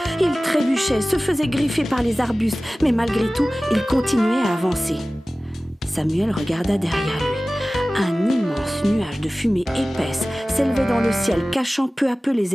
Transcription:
<<
  \new Staff \with { instrumentName = "Tenor saxophone" } { \time 7/8 \key e \phrygian \tempo 4 = 109 e'16 f'16 e'8. g'4 r4 r16 | r2 g'16 a'16 b'16 c''16 d''16 c''16 | b'16 g'16 f'8. e'4 r4 r16 | r2 g'16 a'16 b'16 c''16 d''16 c''16 |
b'16 g'16 e'8. d'4 r4 r16 | c8 c8 a4 g4 f8 | }
  \new Staff \with { instrumentName = "Fingered electric bass" } { \clef bass \time 7/8 \key e \phrygian a,,8 r4 g,,4 a,,4 | e,,4. e,8 b,,8 e,,4 | e,,8 r4 d,4 e,,4 | g,,4. g,8 d,8 g,,4 |
g,,8 r4 f,,4 g,,4 | f,,4. f,8 f,,4 f,,8 | }
  \new DrumStaff \with { instrumentName = "Drums" } \drummode { \time 7/8 <hh bd>8 <hh sn>8 <hh sn>8 <hh bd>8 bd8 toml16 sn16 sn16 sn16 | <cymc hh bd>8 hh8 <hh sn>8 <hh bd>8 <hh bd>8 <hh bd>8 hh8 | <hh bd>8 <hh sn>8 <hh sn>8 <hh bd>8 <hh sn>8 hh8 hh8 | <hh bd>8 hh8 <hh sn>8 <hh bd>8 <hh bd>8 <hh bd sn>8 <hh sn>8 |
<hh bd>8 hh8 <hh sn>8 <hh bd>8 <hh sn>8 <hh sn>8 hh8 | <cymc bd>8 cymr8 <cymr sn>8 <bd cymr>8 <bd cymr>8 <cymr sn>8 <bd cymr>8 | }
>>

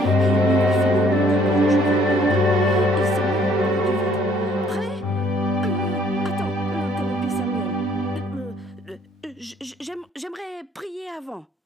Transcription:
<<
  \new Staff \with { instrumentName = "Flute" } { \time 4/4 \key d \phrygian \tempo 4 = 47 ees''4 d''2~ d''8 r8 | g''1 | }
  \new Staff \with { instrumentName = "Violin section" } { \time 4/4 \key d \phrygian c''4 c''2. | d''1 | }
  \new Staff \with { instrumentName = "Harp" } { \time 4/4 \key d \phrygian \tuplet 3/2 { <g, d''>8 a8 fis'8 a'8 c''8 a'8 g,8 a8 fis'8 a'8 c''8 a'8 } | <g, g b d' g' d''>1 | }
  \new Staff \with { instrumentName = "Violin section" } { \time 4/4 \key d \phrygian <a fis'>4 <a fis'>2. | g'1 | }
  \new Staff \with { instrumentName = "Cello section" } { \time 4/4 \key d \phrygian c'4 d'4 fis'8 g'8 fis'8 r8 | g,1 | }
  \new Staff \with { instrumentName = "Viola section" } { \time 4/4 \key d \phrygian g1 | b1 | }
>>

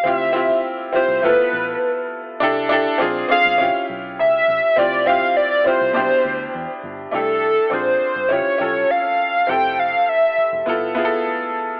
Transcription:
<<
  \new Staff \with { instrumentName = "Analog synth lead" } { \time 4/4 \key c \major \tempo 4 = 102 e''4 r8 c''8 b'4. r8 | r4. f''4 r8 e''4 | d''8 f''8 d''8 c''2 r8 | a'4 c''4 cis''4 f''4 |
g''8 f''8 e''4 r2 | }
  \new Staff \with { instrumentName = "Grand piano" } { \time 4/4 \key c \major <c' e' f' g'>8 <c' e' f' g'>8. r16 <c' e' f' g'>8 <a b e' f' a'>4. r8 | <d' e' g' a'>8 <d' e' g' a'>8 <c' d' f' aes'>8 <c' d' f' aes'>8 <cis' e' f' g'>4. r8 | <c' e' f' g'>8 <c' e' f' g'>8. r16 <c' e' f' g'>8 <b, d' e' g'>4. r8 | <a d' e' g'>4 <c' d' f' aes'>4 <cis' e' f' g'>8 <cis' f' g' a'>4 r8 |
<c' e' g' a'>4. r8 <b e' f' a'>8 <b e' f' aes' a'>4 r8 | }
  \new Staff \with { instrumentName = "Fingered electric bass" } { \clef bass \time 4/4 \key c \major d,4 r8. c,16 g,,16 r16 a,,8 r4 | c,4 bes,,8 r16 g,,16 a,,16 r16 b,,8 cis,8 a,,16 r16 | d,4 r8. c,16 c,16 r16 d,8 e,16 r16 g,,8 | c,4 bes,,8 r16 g,,16 a,,16 r16 b,,8 r4 |
f,,4 r8. e,,16 g,,4 r4 | }
>>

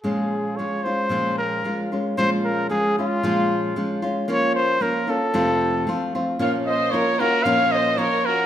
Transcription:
<<
  \new Staff \with { instrumentName = "Trumpet" } { \time 2/4 \key bes \minor \tempo 4 = 113 aes'4 des''8 c''8~ | c''8 bes'4 r8 | c''8 bes'8 aes'8 f'8~ | f'4. r8 |
des''8 c''8 bes'8 a'8~ | a'4. r8 | f''8 ees''8 des''8 bes'8 | f''8 ees''8 des''8 bes'8 | }
  \new Staff \with { instrumentName = "Violin section" } { \time 2/4 \key bes \minor r2 | r2 | r2 | r2 |
r2 | r2 | des''8 c''8 bes'8 ges'8 | des''8 c''8 bes'8 ges'8 | }
  \new Staff \with { instrumentName = "Nylon-string guitar" } { \time 2/4 \key bes \minor <bes, f aes des' f'>4 <f aes des' f'>8 <aes des' f'>8 | <bes, f aes des' f'>4 <f aes des' f'>8 <aes des' f'>8 | <bes, f aes des' f'>4 <f aes des' f'>8 <aes des' f'>8 | <bes, f aes des' f'>4 <f aes des' f'>8 <aes des' f'>8 |
<f bes des' f'>4 <f bes des' f'>8 <bes des' f'>8 | <f, c f a c' f'>4 <f a c' f'>8 <f a c' f'>8 | <bes, f bes des' f'>4 <f bes des' f'>8 <bes des' f'>8 | <bes, f bes des' f'>4 <f bes des' f'>4 | }
>>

